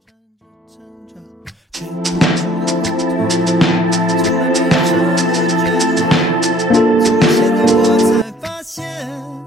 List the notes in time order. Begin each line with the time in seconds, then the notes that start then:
1.72 F3 C4 E4 A4 A5, shaker
2.05 shaker
2.21 snare, shaker
2.36 shaker
2.68 shaker
2.84 shaker
2.99 shaker
3.30 shaker
3.47 shaker
3.61 snare, shaker
3.92 shaker
4.09 shaker
4.24 shaker
4.55 shaker
4.71 snare, shaker
4.86 shaker
5.18 shaker
5.34 shaker
5.49 shaker
5.80 shaker
5.97 shaker
6.11 snare, shaker
6.43 shaker
6.59 shaker
6.70 G3 A#3 D4 F4, shaker
6.75 F4 A4
7.05 shaker
7.22 snare, shaker
7.36 shaker
7.64 A#3 D4, shaker
7.68 F4 A4
7.84 shaker
7.99 shaker